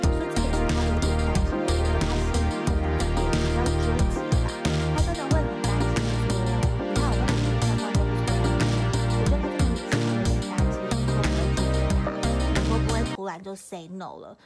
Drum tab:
HH |x-x-x-x-x-x-x-o-|x-x-x-x-x-x-x-o-|x-x-x-x-x-x-x-o-|x-x-x-x-x-x-x-o-|
TB |x-xxxxxxx-xxxxxx|x-xxxxxxx-xxxxxx|x-xxxxxxx-xxxxxx|x-xxxxxxx-xxxxxx|
CP |----------------|----------------|----x-------x---|----x-------x---|
SD |----o-------o---|----o-------o---|----o-------o---|----o-------o---|
BD |o-------o-------|o-------o-o---o-|o-------o-------|o-------o-o---o-|

HH |x-x-x-x-x-x-x-o-|
TB |x-xxxxxxx-xxxxxx|
CP |----x-------x---|
SD |----o-------o---|
BD |o-------o-------|